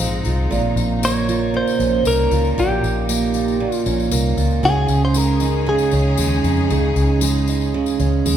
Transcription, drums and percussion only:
0.25 tambourine
0.52 tambourine
0.77 tambourine
1.03 tambourine
1.29 tambourine
1.67 tambourine
1.80 tambourine
2.05 tambourine
2.31 tambourine
2.45 tambourine
2.59 tambourine
2.84 tambourine
3.09 tambourine
3.34 tambourine
3.48 tambourine
3.72 tambourine
3.86 tambourine
4.00 tambourine
4.11 tambourine
4.38 tambourine
4.51 tambourine
4.64 tambourine
4.88 tambourine
5.14 tambourine
5.40 tambourine
5.78 tambourine
5.91 tambourine
6.17 tambourine
6.44 tambourine
6.57 tambourine
6.70 tambourine
6.96 tambourine
7.21 tambourine
7.47 tambourine
7.61 tambourine
7.86 tambourine
8.00 tambourine
8.26 tambourine

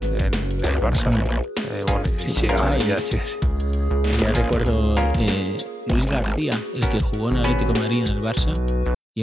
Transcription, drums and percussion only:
0.02 snare, closed hi-hat
0.19 kick
0.33 snare
0.51 closed hi-hat
0.59 closed hi-hat
0.64 closed hi-hat, tambourine
0.70 closed hi-hat
0.95 kick, closed hi-hat
1.12 closed hi-hat
1.26 closed hi-hat
1.44 closed hi-hat
1.57 snare, closed hi-hat
1.88 kick, tambourine
2.05 kick
2.19 closed hi-hat
2.50 snare, closed hi-hat
2.80 snare, closed hi-hat
2.98 snare, closed hi-hat
3.11 kick, closed hi-hat, tambourine
3.42 kick, closed hi-hat
3.60 closed hi-hat
3.73 closed hi-hat
3.91 closed hi-hat
4.04 snare, closed hi-hat
4.07 snare
4.10 snare
4.13 snare
4.19 snare
4.35 kick, tambourine
4.53 kick
4.66 closed hi-hat
4.97 snare, closed hi-hat
5.14 kick
5.28 snare, closed hi-hat
5.46 closed hi-hat
5.59 closed hi-hat, tambourine
5.89 kick, closed hi-hat
6.07 closed hi-hat
6.21 closed hi-hat
6.27 closed hi-hat
6.31 closed hi-hat
6.38 closed hi-hat
6.41 closed hi-hat
6.47 closed hi-hat
6.52 snare, closed hi-hat
6.82 kick, tambourine
7.00 kick
7.14 closed hi-hat
7.45 snare, closed hi-hat
7.75 snare, closed hi-hat
7.93 snare, closed hi-hat
8.06 kick, closed hi-hat, tambourine
8.37 kick, closed hi-hat
8.55 closed hi-hat
8.68 closed hi-hat
8.86 closed hi-hat

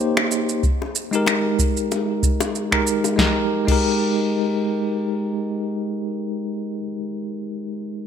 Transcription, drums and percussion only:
0.00 shaker
0.17 finger snap, high bongo
0.31 shaker
0.49 shaker
0.63 kick, shaker
0.82 high bongo
0.95 shaker
1.13 shaker
1.26 finger snap, high bongo, shaker
1.59 kick, shaker
1.77 shaker
1.92 high bongo, shaker
2.23 kick, shaker
2.40 high bongo, shaker
2.55 shaker
2.72 finger snap, kick
2.87 shaker
3.04 high bongo, shaker
3.18 kick, snare
3.68 kick, crash

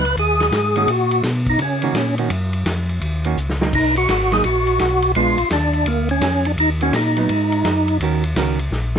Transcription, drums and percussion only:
0.05 ride
0.17 ride
0.40 snare, ride
0.52 snare, hi-hat pedal, ride
0.76 ride
0.88 ride
1.11 ride
1.23 snare, hi-hat pedal, ride
1.46 kick, ride
1.59 ride
1.82 ride
1.95 snare, hi-hat pedal, ride
2.18 ride
2.30 ride
2.53 ride
2.66 snare, hi-hat pedal, ride
2.89 ride
3.01 ride
3.24 ride
3.37 hi-hat pedal
3.49 snare
3.61 snare
3.73 kick, crash
3.96 ride
4.09 snare, hi-hat pedal, ride
4.32 snare, ride
4.44 ride
4.67 ride
4.79 snare, hi-hat pedal, ride
5.02 ride
5.15 ride
5.38 ride
5.50 snare, hi-hat pedal, ride
5.73 ride
5.86 ride
6.09 ride
6.21 snare, hi-hat pedal, ride
6.45 ride
6.58 ride
6.81 ride
6.93 snare, hi-hat pedal, ride
7.17 ride
7.29 ride
7.52 ride
7.65 snare, hi-hat pedal, ride
7.88 ride
8.01 ride
8.24 ride
8.36 snare, hi-hat pedal, ride
8.59 ride
8.72 snare
8.96 snare

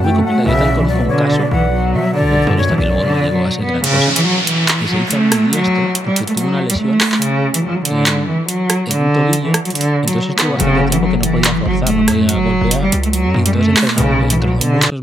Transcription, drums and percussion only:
3.84 closed hi-hat
4.16 closed hi-hat
4.47 closed hi-hat
4.68 clap, closed hi-hat
5.11 closed hi-hat
5.32 cross-stick, closed hi-hat
5.53 closed hi-hat
5.95 closed hi-hat
6.16 closed hi-hat
6.27 closed hi-hat
6.37 closed hi-hat
6.70 closed hi-hat
7.01 cross-stick, clap, open hi-hat
7.12 clap
7.22 closed hi-hat
7.54 closed hi-hat
7.85 closed hi-hat
8.06 clap, closed hi-hat
8.48 closed hi-hat
8.70 cross-stick, closed hi-hat
8.91 closed hi-hat
9.33 closed hi-hat
9.54 cross-stick, closed hi-hat
9.65 closed hi-hat
9.70 closed hi-hat
9.75 closed hi-hat
9.81 closed hi-hat
10.08 closed hi-hat
10.39 cross-stick, clap, closed hi-hat
10.60 closed hi-hat
10.92 closed hi-hat
11.23 closed hi-hat
11.44 clap, closed hi-hat
11.87 closed hi-hat
12.08 cross-stick, closed hi-hat
12.29 closed hi-hat
12.71 closed hi-hat
12.92 closed hi-hat
13.03 closed hi-hat
13.13 closed hi-hat
13.46 closed hi-hat
13.77 cross-stick, clap, open hi-hat
13.88 clap
13.98 closed hi-hat
14.30 closed hi-hat
14.61 closed hi-hat
14.82 clap, closed hi-hat

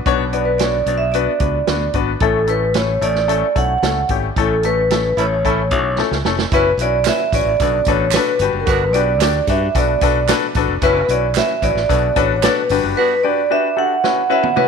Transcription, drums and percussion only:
0.06 kick, closed hi-hat
0.33 closed hi-hat
0.59 snare, closed hi-hat
0.86 closed hi-hat
1.14 closed hi-hat
1.40 kick, closed hi-hat
1.67 snare, closed hi-hat
1.94 kick, closed hi-hat
2.20 kick, closed hi-hat
2.47 closed hi-hat
2.74 snare, closed hi-hat
3.02 closed hi-hat
3.15 snare
3.29 closed hi-hat
3.56 kick, closed hi-hat
3.83 snare, closed hi-hat
4.09 kick, closed hi-hat
4.36 kick, closed hi-hat
4.63 closed hi-hat
4.91 snare, closed hi-hat
5.18 closed hi-hat
5.45 kick, closed hi-hat
5.71 kick, closed hi-hat
5.98 snare
6.12 snare
6.25 snare
6.39 snare
6.52 kick, closed hi-hat
6.79 closed hi-hat, tambourine
7.05 snare, clap, closed hi-hat, tambourine
7.32 kick, closed hi-hat, tambourine
7.60 kick, closed hi-hat, tambourine
7.85 kick, closed hi-hat, tambourine
8.11 snare, clap, closed hi-hat, tambourine
8.39 closed hi-hat, tambourine
8.67 kick, closed hi-hat, tambourine
8.94 closed hi-hat, tambourine
9.21 snare, clap, closed hi-hat, tambourine
9.47 kick, closed hi-hat, tambourine
9.75 kick, closed hi-hat, tambourine
10.01 kick, closed hi-hat, tambourine
10.29 snare, clap, closed hi-hat, tambourine
10.55 kick, closed hi-hat, tambourine
10.82 kick, closed hi-hat
11.09 closed hi-hat, tambourine
11.35 snare, clap, closed hi-hat, tambourine
11.62 kick, closed hi-hat, tambourine
11.77 snare
11.90 kick, closed hi-hat, tambourine
12.16 kick, closed hi-hat, tambourine
12.43 snare, clap, closed hi-hat, tambourine
12.69 open hi-hat, tambourine
14.04 snare
14.43 high tom
14.57 mid tom

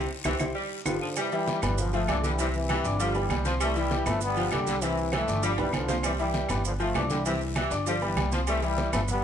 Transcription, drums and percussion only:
0.24 high conga, high timbale, long guiro, claves, maracas
0.40 high conga, high timbale, long guiro, claves, maracas
0.86 high conga, high timbale, long guiro, claves, maracas
1.16 high conga, low agogo, long guiro, claves, maracas
1.32 high conga, low agogo, maracas
1.47 high conga, low timbale, short guiro, maracas
1.62 high conga, low conga, low agogo, short guiro, claves, maracas
1.78 high conga, low conga, long guiro, maracas
1.93 high conga, low agogo, maracas
2.08 high conga, low timbale, low agogo, short guiro, claves, maracas
2.23 high conga, short guiro, maracas
2.39 high conga, low agogo, long guiro, maracas
2.54 high conga, maracas
2.69 high conga, low timbale, low agogo, short guiro, claves, maracas
2.84 high conga, short guiro, maracas
3.00 high conga, low agogo, long guiro, maracas
3.15 high conga, low agogo, maracas
3.30 high conga, low timbale, low agogo, short guiro, claves, maracas
3.45 high conga, short guiro, maracas
3.60 low agogo, long guiro, claves, maracas
3.76 high conga, low agogo, maracas
3.91 high conga, low timbale, short guiro, maracas
4.06 high conga, low conga, low agogo, short guiro, claves, maracas
4.21 high conga, long guiro, maracas
4.36 high conga, low agogo, maracas
4.52 high conga, low timbale, low agogo, short guiro, claves, maracas
4.67 high conga, short guiro, maracas
4.82 high conga, low agogo, long guiro, maracas
4.98 high conga, maracas
5.12 high conga, low timbale, low agogo, short guiro, claves, maracas
5.28 short guiro, maracas
5.43 high conga, low agogo, long guiro, maracas
5.58 high conga, high timbale, low agogo, maracas
5.73 high conga, high timbale, low agogo, short guiro, claves, maracas
5.88 high conga, low timbale, short guiro, maracas
6.03 high conga, low agogo, long guiro, claves, maracas
6.19 high conga, low agogo, maracas
6.34 high conga, low timbale, short guiro, maracas
6.49 high conga, low conga, low agogo, short guiro, claves, maracas
6.64 high conga, long guiro, maracas
6.80 high conga, low agogo, maracas
6.94 low timbale, low agogo, short guiro, claves, maracas
7.10 high conga, short guiro, maracas
7.25 low agogo, long guiro, maracas
7.41 high conga, maracas
7.56 high conga, low timbale, low agogo, short guiro, claves, maracas
7.71 high conga, short guiro, maracas
7.86 high conga, low agogo, long guiro, maracas
8.02 high conga, low agogo, maracas
8.17 high conga, low timbale, low agogo, short guiro, claves, maracas
8.32 high conga, short guiro, maracas
8.47 high conga, low agogo, long guiro, claves, maracas
8.63 high conga, low agogo, maracas
8.78 high conga, low timbale, short guiro, maracas
8.93 high conga, low conga, low agogo, short guiro, claves, maracas
9.08 high conga, low conga, long guiro, maracas

